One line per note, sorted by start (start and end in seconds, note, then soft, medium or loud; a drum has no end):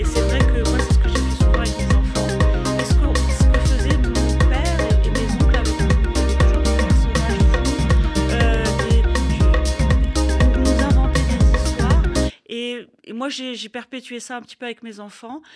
0.00 1.36 A#3 medium
0.00 0.13 D#4 medium
0.00 1.36 D#4 medium
0.00 0.13 G4 medium
0.00 0.13 A#4 medium
0.00 0.13 D5 medium
0.04 0.10 D#4 medium
0.15 0.46 C2 medium
0.15 0.31 D#4 loud
0.15 0.31 G4 medium
0.15 0.31 A#4 medium
0.15 0.31 D5 loud
0.15 open hi-hat medium
0.15 shaker medium
0.29 0.35 C5 medium
0.29 closed hi-hat soft
0.29 shaker medium
0.40 0.53 C4 medium
0.40 0.56 D#4 medium
0.40 0.56 G4 medium
0.40 0.56 A#4 medium
0.40 0.56 D5 loud
0.40 kick loud
0.40 cross-stick medium
0.40 closed hi-hat medium
0.40 shaker soft
0.54 0.84 C2 medium
0.65 0.75 D#4 medium
0.65 0.78 D#4 medium
0.65 0.75 G4 medium
0.65 0.75 A#4 medium
0.65 0.75 D5 medium
0.65 open hi-hat medium
0.65 shaker medium
0.79 0.85 G4 loud
0.79 cross-stick medium
0.79 open hi-hat medium
0.79 shaker medium
0.90 kick loud
0.90 closed hi-hat medium
0.90 shaker soft
1.04 1.34 C2 medium
1.04 1.14 F4 loud
1.15 1.28 C4 medium
1.15 cross-stick medium
1.15 open hi-hat medium
1.15 shaker medium
1.30 shaker medium
1.40 1.71 C2 loud
1.40 5.37 C3 medium
1.40 5.36 G#3 medium
1.40 2.13 D#4 medium
1.40 12.31 D#4 medium
1.40 1.53 F4 medium
1.40 2.13 G#4 medium
1.40 2.13 C5 medium
1.40 2.13 D#5 loud
1.40 kick loud
1.40 closed hi-hat medium
1.40 shaker soft
1.54 1.60 D#4 medium
1.54 cross-stick medium
1.65 open hi-hat medium
1.65 shaker medium
1.79 2.09 C2 loud
1.79 1.85 C5 medium
1.79 closed hi-hat soft
1.79 shaker soft
1.90 2.03 C4 medium
1.90 kick loud
1.90 cross-stick medium
1.90 closed hi-hat medium
1.90 shaker soft
2.15 2.46 C2 medium
2.15 2.28 D#4 medium
2.15 2.25 D#4 medium
2.15 2.25 G#4 medium
2.15 2.25 C5 medium
2.15 2.25 D#5 medium
2.15 open hi-hat medium
2.15 shaker medium
2.29 2.35 G4 loud
2.29 closed hi-hat soft
2.29 shaker medium
2.40 2.63 D#4 medium
2.40 2.63 G#4 medium
2.40 2.63 C5 medium
2.40 2.63 D#5 loud
2.40 kick loud
2.40 cross-stick medium
2.40 closed hi-hat medium
2.40 shaker soft
2.54 2.84 C2 medium
2.54 2.64 F4 loud
2.65 2.78 C4 medium
2.65 3.38 D#4 medium
2.65 3.38 G#4 medium
2.65 3.38 C5 medium
2.65 3.38 D#5 medium
2.65 open hi-hat medium
2.65 shaker medium
2.79 cross-stick medium
2.79 closed hi-hat soft
2.79 shaker soft
2.90 3.03 F4 medium
2.90 kick loud
2.90 closed hi-hat medium
2.90 shaker soft
3.04 3.34 C2 medium
3.04 3.10 D#4 medium
3.15 cross-stick medium
3.15 open hi-hat medium
3.15 shaker medium
3.29 3.35 C5 medium
3.29 shaker medium
3.40 3.71 C2 loud
3.40 3.53 C4 medium
3.40 4.13 D#4 medium
3.40 4.13 G#4 medium
3.40 4.13 C5 medium
3.40 4.13 D#5 medium
3.40 kick loud
3.40 closed hi-hat medium
3.40 shaker soft
3.54 cross-stick medium
3.54 closed hi-hat soft
3.65 3.78 D#4 medium
3.65 kick medium
3.65 open hi-hat medium
3.65 shaker medium
3.79 4.09 C2 medium
3.79 3.85 G4 loud
3.79 closed hi-hat soft
3.79 shaker soft
3.90 kick loud
3.90 cross-stick medium
3.90 closed hi-hat medium
3.90 shaker soft
4.04 4.14 F4 loud
4.04 closed hi-hat soft
4.15 4.46 C2 medium
4.15 4.28 C4 medium
4.15 4.31 D#4 loud
4.15 4.31 G#4 medium
4.15 4.31 C5 medium
4.15 4.31 D#5 loud
4.15 open hi-hat medium
4.15 shaker medium
4.29 closed hi-hat soft
4.29 shaker medium
4.40 4.56 D#4 medium
4.40 4.53 F4 medium
4.40 4.56 G#4 medium
4.40 4.56 C5 medium
4.40 4.56 D#5 loud
4.40 kick loud
4.40 cross-stick medium
4.40 closed hi-hat medium
4.40 shaker soft
4.54 4.84 C2 medium
4.54 4.60 D#4 medium
4.54 closed hi-hat soft
4.65 4.78 C5 medium
4.65 open hi-hat loud
4.65 shaker medium
4.79 4.87 D#4 medium
4.79 4.87 G#4 medium
4.79 4.89 C5 medium
4.79 4.87 C5 medium
4.79 4.87 D#5 loud
4.79 cross-stick medium
4.79 open hi-hat medium
4.79 shaker medium
4.90 5.03 G4 medium
4.90 kick loud
4.90 closed hi-hat medium
4.90 shaker soft
5.04 5.34 G1 medium
5.04 closed hi-hat soft
5.04 high tom medium
5.15 5.29 C4 loud
5.15 cross-stick medium
5.15 open hi-hat medium
5.15 mid tom medium
5.15 shaker medium
5.29 5.35 G3 medium
5.29 closed hi-hat soft
5.29 mid tom medium
5.29 shaker medium
5.40 5.71 C2 loud
5.40 9.36 A#3 medium
5.40 5.53 C4 medium
5.40 6.13 D#4 medium
5.40 6.13 G4 medium
5.40 6.13 A#4 medium
5.40 6.13 D5 loud
5.40 kick loud
5.40 closed hi-hat medium
5.40 muted conga medium
5.40 shaker soft
5.54 cross-stick loud
5.65 5.78 D#4 medium
5.65 open hi-hat medium
5.65 muted conga soft
5.65 shaker medium
5.79 6.09 C2 medium
5.79 5.85 G4 loud
5.79 closed hi-hat soft
5.79 mid tom medium
5.79 low conga loud
5.79 shaker medium
5.90 kick loud
5.90 cross-stick medium
5.90 closed hi-hat medium
5.90 high conga medium
5.90 shaker soft
6.04 6.14 F4 loud
6.04 muted conga medium
6.15 6.46 C2 medium
6.15 6.28 C4 medium
6.15 6.25 D#4 medium
6.15 6.25 G4 medium
6.15 6.25 A#4 medium
6.15 6.25 D5 medium
6.15 open hi-hat medium
6.15 shaker medium
6.29 closed hi-hat soft
6.29 muted conga soft
6.29 shaker medium
6.40 6.63 D#4 medium
6.40 6.53 F4 medium
6.40 6.63 G4 medium
6.40 6.63 A#4 medium
6.40 6.63 D5 loud
6.40 kick loud
6.40 cross-stick medium
6.40 closed hi-hat medium
6.40 high conga medium
6.40 shaker soft
6.54 6.84 C2 medium
6.54 6.60 D#4 medium
6.54 muted conga medium
6.65 7.38 D#4 medium
6.65 7.38 G4 medium
6.65 7.38 A#4 medium
6.65 7.38 D5 medium
6.65 open hi-hat medium
6.65 high conga loud
6.65 shaker medium
6.79 6.85 C5 medium
6.79 cross-stick medium
6.79 closed hi-hat soft
6.79 mid tom medium
6.79 muted conga soft
6.79 shaker medium
6.90 7.03 C4 medium
6.90 kick loud
6.90 closed hi-hat medium
6.90 high conga medium
6.90 shaker soft
7.04 7.34 C2 medium
7.15 7.28 D#4 medium
7.15 cross-stick medium
7.15 open hi-hat medium
7.15 muted conga medium
7.15 high conga medium
7.15 low conga loud
7.15 shaker medium
7.29 7.35 G4 loud
7.29 mid tom medium
7.29 shaker medium
7.40 7.71 C2 loud
7.40 8.13 D#4 medium
7.40 8.13 G4 medium
7.40 8.13 A#4 medium
7.40 8.13 D5 medium
7.40 kick loud
7.40 closed hi-hat medium
7.40 muted conga medium
7.40 shaker soft
7.54 7.64 F4 loud
7.54 cross-stick loud
7.65 7.78 C4 medium
7.65 open hi-hat medium
7.65 muted conga soft
7.65 shaker loud
7.79 8.09 C2 medium
7.79 closed hi-hat soft
7.79 mid tom medium
7.79 low conga loud
7.79 shaker medium
7.90 8.03 F4 medium
7.90 kick loud
7.90 cross-stick medium
7.90 closed hi-hat medium
7.90 high conga loud
7.90 shaker soft
8.04 8.10 D#4 medium
8.04 muted conga medium
8.15 8.46 C2 medium
8.15 8.31 D#4 loud
8.15 8.31 G4 medium
8.15 8.31 A#4 medium
8.15 8.31 D5 loud
8.15 open hi-hat medium
8.15 shaker loud
8.29 8.35 C5 medium
8.29 closed hi-hat soft
8.29 muted conga soft
8.29 shaker medium
8.40 8.53 C4 medium
8.40 8.56 D#4 medium
8.40 8.56 G4 medium
8.40 8.56 A#4 medium
8.40 8.56 D5 loud
8.40 kick loud
8.40 cross-stick loud
8.40 closed hi-hat medium
8.40 shaker soft
8.54 8.84 C2 medium
8.54 muted conga medium
8.65 8.75 D#4 medium
8.65 8.78 D#4 medium
8.65 8.75 G4 medium
8.65 8.75 A#4 medium
8.65 8.75 D5 medium
8.65 open hi-hat medium
8.65 high conga loud
8.65 shaker loud
8.79 8.85 G4 loud
8.79 cross-stick medium
8.79 open hi-hat medium
8.79 muted conga soft
8.79 high conga medium
8.79 shaker medium
8.90 kick loud
8.90 closed hi-hat medium
8.90 shaker soft
9.04 9.34 C2 medium
9.04 9.14 F4 loud
9.15 9.28 C4 medium
9.15 cross-stick medium
9.15 mid tom medium
9.15 open hi-hat medium
9.15 muted conga medium
9.15 shaker medium
9.29 high conga loud
9.29 low conga loud
9.29 shaker medium
9.40 9.71 C2 loud
9.40 12.31 C3 medium
9.40 12.31 G#3 medium
9.40 10.13 D#4 medium
9.40 9.53 F4 medium
9.40 10.13 G#4 medium
9.40 10.13 C5 medium
9.40 10.13 D#5 loud
9.40 kick loud
9.40 closed hi-hat medium
9.40 muted conga medium
9.40 shaker soft
9.54 9.60 D#4 medium
9.54 cross-stick medium
9.65 open hi-hat medium
9.65 muted conga soft
9.65 shaker medium
9.79 10.09 C2 medium
9.79 9.85 C5 medium
9.79 closed hi-hat soft
9.79 mid tom medium
9.79 low conga loud
9.79 shaker medium
9.90 10.03 C4 medium
9.90 kick loud
9.90 cross-stick medium
9.90 closed hi-hat medium
9.90 high conga medium
9.90 shaker soft
10.04 muted conga medium
10.15 10.46 C2 medium
10.15 10.28 D#4 medium
10.15 10.25 D#4 medium
10.15 10.25 G#4 medium
10.15 10.25 C5 medium
10.15 10.25 D#5 medium
10.15 open hi-hat medium
10.15 shaker loud
10.29 10.35 G4 loud
10.29 closed hi-hat soft
10.29 muted conga soft
10.29 shaker medium
10.40 10.63 D#4 loud
10.40 10.63 G#4 medium
10.40 10.63 C5 medium
10.40 10.63 D#5 loud
10.40 kick loud
10.40 cross-stick loud
10.40 closed hi-hat medium
10.40 high conga loud
10.40 shaker soft
10.54 10.84 C2 medium
10.54 10.64 F4 loud
10.54 muted conga medium
10.65 10.78 C4 medium
10.65 11.38 D#4 medium
10.65 11.38 G#4 medium
10.65 11.38 C5 medium
10.65 11.38 D#5 loud
10.65 open hi-hat medium
10.65 high conga loud
10.65 shaker loud
10.79 cross-stick medium
10.79 closed hi-hat soft
10.79 mid tom medium
10.79 muted conga soft
10.79 shaker medium
10.90 11.03 F4 medium
10.90 kick loud
10.90 closed hi-hat medium
10.90 high conga medium
10.90 shaker soft
11.04 11.34 C2 medium
11.04 11.10 D#4 medium
11.15 cross-stick medium
11.15 open hi-hat medium
11.15 muted conga soft
11.15 high conga medium
11.15 low conga loud
11.15 shaker loud
11.29 11.35 C5 medium
11.29 mid tom medium
11.29 shaker medium
11.40 11.71 C2 loud
11.40 11.53 C4 medium
11.40 12.13 D#4 medium
11.40 12.13 G#4 medium
11.40 12.13 C5 medium
11.40 12.13 D#5 loud
11.40 kick loud
11.40 closed hi-hat medium
11.40 muted conga soft
11.40 shaker soft
11.54 cross-stick medium
11.65 11.78 D#4 medium
11.65 open hi-hat medium
11.65 muted conga soft
11.65 shaker medium
11.79 12.09 C2 medium
11.79 11.85 G4 loud
11.79 closed hi-hat soft
11.79 mid tom medium
11.79 low conga loud
11.79 shaker medium
11.90 kick loud
11.90 cross-stick medium
11.90 closed hi-hat medium
11.90 high conga medium
11.90 shaker soft
12.04 12.14 F4 loud
12.04 muted conga soft
12.15 12.31 C2 medium
12.15 12.28 C4 medium
12.15 12.31 D#4 loud
12.15 12.31 G#4 medium
12.15 12.31 C5 medium
12.15 12.31 D#5 loud
12.15 open hi-hat medium
12.15 shaker loud